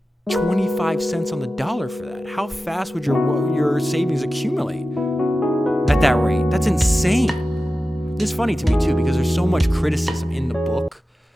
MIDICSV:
0, 0, Header, 1, 4, 480
1, 0, Start_track
1, 0, Key_signature, 5, "minor"
1, 0, Tempo, 930233
1, 157, Time_signature, 6, 3, 24, 8
1, 5615, End_track
2, 0, Start_track
2, 0, Title_t, "Tine electric piano"
2, 0, Program_c, 0, 4
2, 137, Note_on_c, 0, 56, 59
2, 154, Note_on_c, 0, 66, 54
2, 168, Note_on_c, 0, 70, 52
2, 184, Note_on_c, 0, 71, 63
2, 252, Control_c, 0, 64, 127
2, 1567, Note_off_c, 0, 56, 0
2, 1575, Note_off_c, 0, 66, 0
2, 1580, Note_on_c, 0, 49, 64
2, 1582, Note_off_c, 0, 70, 0
2, 1590, Note_off_c, 0, 71, 0
2, 1592, Note_on_c, 0, 59, 56
2, 1603, Control_c, 0, 64, 0
2, 1603, Note_on_c, 0, 63, 56
2, 1614, Note_on_c, 0, 64, 53
2, 1625, Note_on_c, 0, 66, 71
2, 1690, Control_c, 0, 64, 127
2, 2535, Note_off_c, 0, 59, 0
2, 2541, Note_off_c, 0, 63, 0
2, 2547, Note_off_c, 0, 64, 0
2, 2552, Note_off_c, 0, 66, 0
2, 2562, Note_on_c, 0, 64, 50
2, 2565, Note_on_c, 0, 59, 45
2, 2674, Note_off_c, 0, 64, 0
2, 2676, Note_off_c, 0, 59, 0
2, 2679, Note_on_c, 0, 66, 53
2, 2680, Note_on_c, 0, 61, 46
2, 2792, Note_off_c, 0, 66, 0
2, 2793, Note_off_c, 0, 61, 0
2, 2798, Note_on_c, 0, 68, 62
2, 2802, Note_on_c, 0, 63, 48
2, 2911, Note_off_c, 0, 68, 0
2, 2914, Note_off_c, 0, 63, 0
2, 2921, Note_on_c, 0, 71, 55
2, 2926, Note_on_c, 0, 66, 48
2, 3008, Note_off_c, 0, 49, 0
2, 3016, Note_on_c, 0, 49, 48
2, 3031, Note_on_c, 0, 57, 59
2, 3043, Control_c, 0, 64, 0
2, 3047, Note_on_c, 0, 61, 57
2, 3050, Note_on_c, 0, 51, 67
2, 3055, Note_off_c, 0, 66, 0
2, 3060, Note_off_c, 0, 49, 0
2, 3061, Note_on_c, 0, 66, 70
2, 3137, Control_c, 0, 64, 127
2, 3147, Note_off_c, 0, 71, 0
2, 4454, Note_off_c, 0, 57, 0
2, 4457, Note_on_c, 0, 52, 65
2, 4462, Note_off_c, 0, 61, 0
2, 4463, Note_off_c, 0, 51, 0
2, 4469, Note_off_c, 0, 66, 0
2, 4472, Note_on_c, 0, 63, 53
2, 4484, Control_c, 0, 64, 0
2, 4488, Note_on_c, 0, 66, 57
2, 4504, Note_on_c, 0, 68, 72
2, 4575, Control_c, 0, 64, 127
2, 5180, Note_off_c, 0, 63, 0
2, 5188, Note_off_c, 0, 66, 0
2, 5196, Note_off_c, 0, 68, 0
2, 5441, Note_on_c, 0, 73, 49
2, 5445, Note_on_c, 0, 68, 43
2, 5615, Note_off_c, 0, 52, 0
2, 5615, Note_off_c, 0, 68, 0
2, 5615, Note_off_c, 0, 73, 0
2, 5615, End_track
3, 0, Start_track
3, 0, Title_t, "Fretless electric bass"
3, 0, Program_c, 1, 35
3, 3043, Note_on_c, 1, 39, 68
3, 4459, Note_off_c, 1, 39, 0
3, 4480, Note_on_c, 1, 40, 67
3, 5615, Note_off_c, 1, 40, 0
3, 5615, End_track
4, 0, Start_track
4, 0, Title_t, "Drums"
4, 3033, Note_on_c, 9, 42, 47
4, 3036, Note_on_c, 9, 36, 73
4, 3085, Note_off_c, 9, 42, 0
4, 3087, Note_off_c, 9, 36, 0
4, 3513, Note_on_c, 9, 42, 63
4, 3518, Note_on_c, 9, 36, 81
4, 3565, Note_off_c, 9, 42, 0
4, 3569, Note_off_c, 9, 36, 0
4, 3756, Note_on_c, 9, 42, 52
4, 3763, Note_on_c, 9, 37, 86
4, 3808, Note_off_c, 9, 42, 0
4, 3815, Note_off_c, 9, 37, 0
4, 4230, Note_on_c, 9, 42, 58
4, 4282, Note_off_c, 9, 42, 0
4, 4473, Note_on_c, 9, 42, 44
4, 4475, Note_on_c, 9, 36, 82
4, 4524, Note_off_c, 9, 42, 0
4, 4527, Note_off_c, 9, 36, 0
4, 4954, Note_on_c, 9, 42, 64
4, 4957, Note_on_c, 9, 36, 79
4, 5006, Note_off_c, 9, 42, 0
4, 5009, Note_off_c, 9, 36, 0
4, 5195, Note_on_c, 9, 42, 53
4, 5202, Note_on_c, 9, 37, 82
4, 5246, Note_off_c, 9, 42, 0
4, 5254, Note_off_c, 9, 37, 0
4, 5615, End_track
0, 0, End_of_file